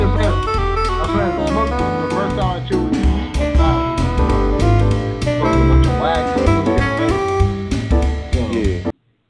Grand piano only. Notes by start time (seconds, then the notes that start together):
1.37 D#3 G#3 C#4 F4
1.79 E3 A3 D4 F#4
2.10 E3 A3 D4 F#4
2.72 A3 B3 D#4 F#4
4.18 A3 D4 G4 B4
4.29 A3 D4 G4 B4
4.81 A3 D4 G4 B4
5.42 A3 D4 G4 C5
6.35 A3 D4 G4 B4
6.66 B3 E4 A4 C#5
7.91 B3 E4 A4 D5
8.85 B3 E4 A4 D5